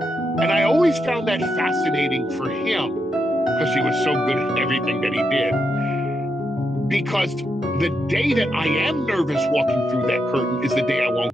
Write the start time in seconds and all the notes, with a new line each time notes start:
Already playing: E3 B3 B4 C#5
0.00 G#4 F#5
0.17 B3
0.34 E3 E5
0.52 B3
0.70 G#4
0.86 B4
1.04 G#4
1.22 B3
1.40 F#3 F#5
1.58 C#4
1.75 E4
1.93 A4
2.10 E4
2.28 C#4
2.45 F#3 C#5
2.61 C#4
2.79 E4
2.96 A4
3.13 E4 E5
3.31 C#4
3.46 B2 F#5
3.65 F#3
3.81 D4 F#5
3.99 F#4
4.14 D4 D5
4.33 F#3
4.49 B2 C#5
4.67 F#3
4.82 D4 D5
5.00 F#4
5.17 D4 E5
5.34 F#3
5.51 C#3 F5
5.69 G#3
5.87 F4
6.04 G#4
6.21 F4
6.39 G#3
6.57 C#3
6.74 G#3
6.91 F4
7.09 G#4
7.27 F4
7.44 G#3
7.62 F#2 C#5
7.97 C#3
8.31 A3 B4
8.64 E4 C#5
9.33 C#4 E5
9.67 B2 D#5
10.01 F#3 B4
10.36 B3 C#5
10.69 F#4 D#5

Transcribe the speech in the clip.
And I always found that fascinating for him because he was so good at everything that he did. Because the day that I am nervous walking through that curtain is the day I won't